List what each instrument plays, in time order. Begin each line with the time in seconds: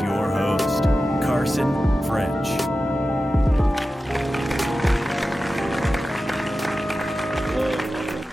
0.06 tuba F#1, euphonium D3 A3, french horn section D4, flugelhorn E5
1.56 flugelhorn D5
2.03 flugelhorn E5
3.51 flugelhorn D5
4.03 tuba G1, euphonium E3 A#3, french horn section C#4
4.55 flugelhorn A#4
5.07 euphonium E3 A#3, french horn section C#4, flugelhorn C#5
6.08 tuba G#1, euphonium E3 G#3, french horn section C#4, flugelhorn D#5
7.14 euphonium F#3 G#3, french horn section D#4
7.71 flugelhorn C5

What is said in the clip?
your host, Carson French. Hello, welcome